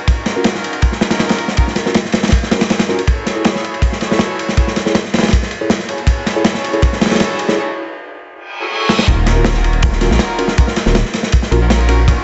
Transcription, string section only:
0.08 C#4 D#4 F4 F#4 A#4
1.01 C#4 D#4 F4 F#4 A#4
1.57 C#4 D#4 F4 F#4 A#4
2.89 C#4 D#4 F4 F#4 A#4
3.08 E4 F#4 G#4 A4 C#5
4.01 E4 F#4 G#4 A4 C#5
4.57 E4 F#4 G#4 A4 C#5
5.89 E4 F#4 G#4 A4 C#5
6.08 E4 F#4 G#4 A4 C#5
7.01 E4 F#4 G#4 A4 C#5
7.58 E4 F#4 G#4 A4 C#5
8.61 E4 F#4 G#4 A4 C#5
8.70 E4 F#4 G#4 A4 C#5
9.07 C#4 D#4 F4 F#4 A#4
10.01 C#4 D#4 F4 F#4 A#4
10.58 C#4 D#4 F4 F#4 A#4
11.61 C#4 D#4 F4 F#4 A#4
11.70 C#4 D#4 F4 F#4 A#4
12.08 C#4 D#4 F4 F#4 A#4

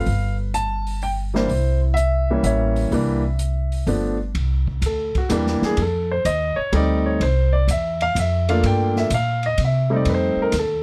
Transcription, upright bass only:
0.06 G1
1.49 C2
2.43 A1
2.91 C2
3.87 G1
4.35 C2
4.82 D2
5.15 muted upright bass stroke
5.30 E2
5.62 muted upright bass stroke
5.77 F2
6.25 D#2
6.57 muted upright bass stroke
6.72 D2
7.20 C2
7.67 E2
8.15 F2
8.63 G2
9.10 A#2
9.58 C3
10.05 F2
10.36 muted upright bass stroke
10.52 D#2

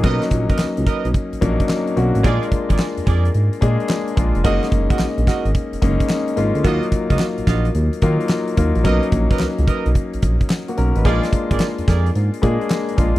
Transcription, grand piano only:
0.03 F#3 A#3 C#4 D#4
1.41 F#3 A#3 C#4 D4
1.49 D#4
1.96 F#3 A#3 C#4 F#4
2.23 G#3 A#3 D4 F4
3.61 G#3 A#3 D4 G#4
4.16 G#3 A#3 D4 F4
4.44 G#3 A#3 C#4 D#4
5.82 G#3 A#3 C#4 D#4
6.36 G#3 A#3 C#4 F4
6.64 F#3 A#3 D#4 F4
8.02 F#3 A#3 D#4 F4
8.57 F#3 A#3 D#4 F4
8.84 F#3 A#3 C#4 D#4
10.68 A#3 F#4
10.78 C#4 A#4
10.96 D#4 B4
11.05 G#3 A#3 D4 F4
12.42 G#3 A#3 D4 G#4
12.97 G#3 A#3 D4 F4

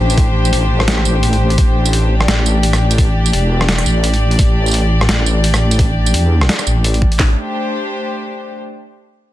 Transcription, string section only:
Already playing: A3 D4 G4 C5
2.18 D5
7.19 A3
7.25 D4
7.31 G4 C5

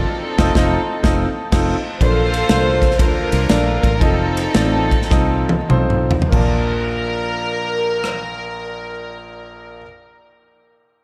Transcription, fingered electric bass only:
0.39 F1
0.55 F1
1.04 F1
1.52 F1
2.01 A#1
2.50 C2
2.99 D2
3.33 C2
3.50 A#1
3.84 A1
4.01 F1
4.55 A1
5.11 C2
5.70 B1
6.32 A#1

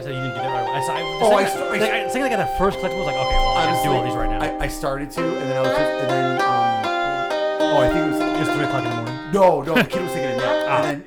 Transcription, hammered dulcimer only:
Already playing: F3
0.36 G3
1.55 F3
2.72 C3
3.04 G3
3.33 C4
3.64 D#4
3.95 G4
5.16 C3
6.39 G3
7.59 D#3
9.92 C3

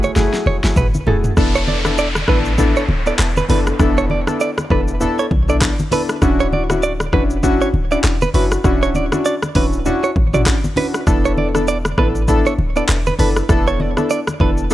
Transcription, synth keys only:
Already playing: A3 E4 F#4 G#4
0.16 A3 E4 F#4 G#4
0.64 A3 E4 F#4 G#4
1.07 A3 E4 F#4 G#4
1.37 B3 D4 E4 A4
1.85 B3 D4 E4 A4
2.28 B3 D4 E4 A4
2.58 B3 D4 E4 A4
3.06 B3 D4 E4 A4
3.49 B3 D4 E4 A4
3.79 B3 D4 E4 A4
4.27 B3 D4 E4 A4
4.70 B3 D4 E4 A4
5.00 B3 D4 E4 A4
5.48 B3 D4 E4 A4
5.91 B3 D4 E4 A4
6.22 C#4 D4 E4 F#4
6.70 C#4 D4 E4 F#4
7.13 C#4 D4 E4 F#4
7.43 C#4 D4 E4 F#4
7.91 C#4 D4 E4 F#4
8.34 C#4 D4 E4 F#4
8.64 C#4 D4 E4 F#4
9.12 C#4 D4 E4 F#4
9.55 C#4 D4 E4 F#4
9.85 C#4 D4 E4 F#4
10.33 C#4 D4 E4 F#4
10.77 C#4 D4 E4 F#4
11.07 B3 D4 E4 A4
11.54 B3 D4 E4 A4
11.98 B3 D4 E4 A4
12.28 B3 D4 E4 A4
12.76 B3 D4 E4 A4
13.19 B3 D4 E4 A4
13.49 B3 D4 E4 A4
13.97 B3 D4 E4 A4
14.40 B3 D4 E4 A4
14.71 B3 D4

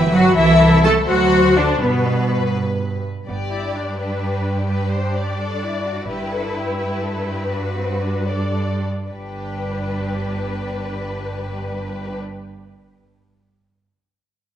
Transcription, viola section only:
0.13 F#4
0.36 E4
0.84 A4
1.08 F#4
1.56 D4
1.82 B3
3.28 B3
3.50 E4
3.75 D4
4.68 D4
6.08 E4
7.51 D4
7.76 C4
8.02 D4
8.28 D4
9.10 D4

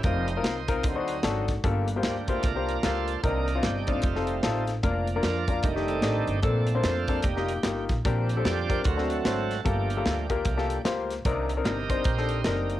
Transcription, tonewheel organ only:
0.05 G3 A#3 D#4 C5 D#5
0.85 F#3 C4 D#4
2.06 A#3 D4 G4
2.29 A3 A#3 F4
2.44 D4 F4 A#4
2.85 F4 A4 C5
3.25 D#3 A#3 D4 D#4 A#4
3.64 G4
3.89 A3 C4 F4
4.05 G3 A3 D#4
4.83 F3 A#3 D4
5.24 F4 A#4 D5
5.63 D#3 G3 A3 D4 D#4 A#4
5.88 C4 D#4 A4
6.27 G4
6.43 A3 C4 D4 A4
6.83 F4 A4 C5
7.22 G3 A#3 D#4 G4
8.05 G3 C4 D4
8.44 F4 G4 D5
8.84 F#3 A3 C4 F#4 A#4
9.09 C4 F#4 A4
9.65 F3 A3 A#3 D4 G4
10.45 F3 A3 A#3
11.25 D#3 A#3 D4
11.64 G4 A#4 D#5
12.06 D#4 G4 C5
12.46 A#4
12.70 A#3 D#4 G4

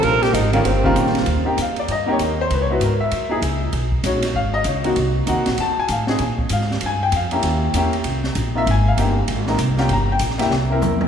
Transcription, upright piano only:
Already playing: F3 G3 A#3 C#4 F4
0.53 D#3 G3 A#3 C#4 F4
0.84 C#3 D#3 G3 A#3 F4
1.45 A#3 C4 D#4 G4
1.62 F5
1.79 D5
1.91 D#5
2.06 A#3 C4 D#4 G4
2.12 C#5
2.23 A#4
2.41 C5
2.53 B4
2.62 C#5
2.70 B3 D#4 E4 F#4 B4
2.84 A#4
3.00 E5
3.29 A#3 D#4 E4 G#4
4.04 G#3 C#4 D#4 F#4 C#5
4.36 F5
4.54 D#5
4.68 C#5
4.83 A#3 C4 D#4 F#4
5.26 A#3 C4 D#4 F#4 F#5
5.60 A5
5.80 G#5
5.92 F5
6.08 C4 C#4 D#4 G#4
6.53 F5
6.86 G#5
7.03 G5
7.16 F5
7.32 A#3 C#4 E4 G4
7.75 A#3 C#4 E4 G4
8.55 A#3 C4 D#4 F4 E5
8.71 G#5
8.88 F5
8.98 A#3 C4 D#4 G4
9.47 A#3 C4 D#4 A#4
9.77 A#3 C#4 F4 G4
9.81 G5
9.93 A#5
10.12 G5
10.38 A#3 C4 E4 G4
10.70 A#3 C4 E4 A#4

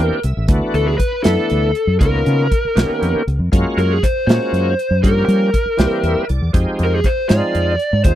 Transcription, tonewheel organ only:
Already playing: E3 A#3 C4 D4 G4
0.00 G5
0.23 E5
0.48 E3 A3 B3 D4 F#4
1.23 E3 A3 B3 D4 E4
2.00 D#3 A#3 B3 C#4 F4
2.75 D#3 A#3 B3 C#4 G4
3.52 G#3 A#3 C#4 F4 F#4
4.28 G#3 A#3 C#4 F4 F#4
5.03 F3 G3 A#3 C#4 G4
5.77 E3 G3 A#3 C4 G4
6.04 E5
6.29 D5
6.53 F3 G#3 C4 D#4 G4
7.28 F3 G#3 C4 D#4 F4
8.04 F3 G#3 C4 D#4 F4

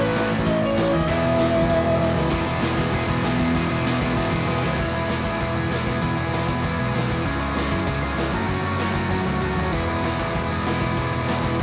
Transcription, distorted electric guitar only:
Already playing: A2 E3 A3 C#4 E4
1.07 E3 G#3 B3 E4
2.30 E3 G#3 B3 E4
2.46 E3 G#3 B3 E4
2.61 E3 G#3 B3 E4
2.77 E3 G#3 B3 E4
2.91 E3 G#3 B3 E4
3.07 E3 G#3 B3 E4
3.23 E3 G#3 B3 E4
3.38 E3 G#3 B3 E4
3.54 E3 G#3 B3 E4
3.69 E3 G#3 B3 E4
3.85 E3 G#3 B3 E4
4.00 E3 G#3 B3 E4
4.16 E3 G#3 B3 E4
4.32 E3 G#3 B3 E4
4.47 E3 G#3 B3 E4
4.62 E3 G#3 B3 E4
4.78 E3 G#3 B3 E4
4.93 E3 G#3 B3 E4
5.10 E3 G#3 B3 E4
5.25 E3 G#3 B3 E4
5.41 E3 G#3 B3 E4
5.56 E3 G#3 B3 E4
5.71 E3 G#3 B3 E4
5.86 E3 G#3 B3 E4
6.01 E3 G#3 B3 E4
6.16 E3 G#3 B3 E4
6.31 E3 G#3 B3 E4
6.48 E3 G#3 B3 E4
6.64 E3 G#3 B3 E4
6.79 E3 G#3 B3 E4
6.94 E3 G#3 B3 E4
7.10 E3 G#3 B3 E4
7.25 C#3 G#3 C#4 E4
7.40 C#3 G#3 C#4 E4
7.55 C#3 G#3 C#4 E4
7.70 C#3 G#3 C#4 E4
7.86 C#3 G#3 C#4 E4
8.02 C#3 G#3 C#4 E4
8.17 C#3 G#3 C#4 E4
8.32 F#3 A3 C#4 F#4
8.47 F#3 A3 C#4 F#4
8.63 F#3 A3 C#4 F#4
8.79 F#3 A3 C#4 F#4
8.94 F#3 A3 C#4 F#4
9.09 F#3 A3 C#4 F#4
9.25 F#3 A3 C#4 F#4
9.41 F#3 A3 C#4 F#4
9.56 F#3 A3 C#4 F#4
9.71 E3 G#3 B3 E4
9.88 E3 G#3 B3 E4
10.03 E3 G#3 B3 E4
10.20 E3 G#3 B3 E4
10.35 E3 G#3 B3 E4
10.50 E3 G#3 B3 E4
10.66 E3 G#3 B3 E4
10.82 E3 G#3 B3 E4
10.98 E3 G#3 B3 E4
11.13 E3 G#3 B3 E4
11.28 E3 G#3 B3 E4
11.43 E3 G#3 B3 E4
11.60 E3

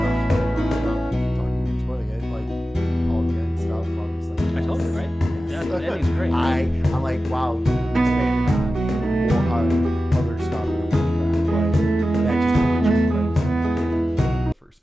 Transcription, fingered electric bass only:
Already playing: A1
1.11 B1
2.75 E2
4.38 E2
6.02 E2
7.66 B1
9.30 E2
10.92 E2
12.55 E2
14.18 B1

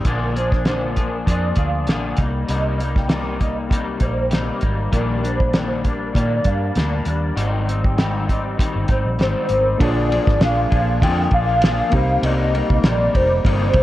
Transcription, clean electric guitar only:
0.05 A#2 D3 F3 A#3 D4 G#4
0.35 F3 A#3 D4 G#4
0.66 A#2 D3 F3 A#3 D4 G#4
0.96 F3 A#3 D4 G#4
1.26 F3 A#3 D4 G#4
1.56 F3 A#3 D4 G#4
1.87 A#2 D3 F3 A#3 D4 G#4
2.18 G3 A#3 D#4
2.48 C3 G3 A#3 D#4
2.78 G3 A#3 D#4
3.08 C3 G3 A#3 D#4
3.38 G3 A#3 D#4
3.69 C3 G3 A#3 D#4
4.00 G3 A#3 D#4
4.30 C3 G3 A#3 D#4
4.61 G3 A#3 D#4
4.91 A#2 D#3 G3 A#3 D4
5.22 G3 A#3 D4
5.53 A#2 D#3 G3 A#3 D4
5.83 G3 A#3 D4
6.13 D#3 G3 A#3 D4
6.44 G3 A#3 D4
6.75 A#2 G3 A#3 D4
7.05 G3 A#3 D4
7.36 G#2 D#3 G3 C4 D#4
7.66 G3 C4 D#4
7.97 G#2 D#3 G3 C4 D#4
8.27 G3 C4 D#4
8.57 D#3 G3 C4 D#4
8.88 G3 C4 D#4
9.18 G#2 D#3 G3 C4 D#4
9.48 G3 C4 D#4
9.79 A#2 D3 F3 A#3 D4 G#4
10.10 F3 A#3 D4 G#4
10.40 F3 A#3 D4 G#4
10.70 F3 A#3 D4 G#4
11.01 A#2 D3 F3 A#3 D4 G#4
11.32 F3 A#3 D4 G#4
11.61 F3 A#3 D4 G#4
11.92 G3 A#3 D#4
12.22 C3 G3 A#3 D#4
12.53 G3 A#3 D#4
12.83 C3 G3 A#3 D#4
13.13 G3 A#3 D#4
13.44 C3 G3 A#3 D#4
13.74 G3 A#3 D#4

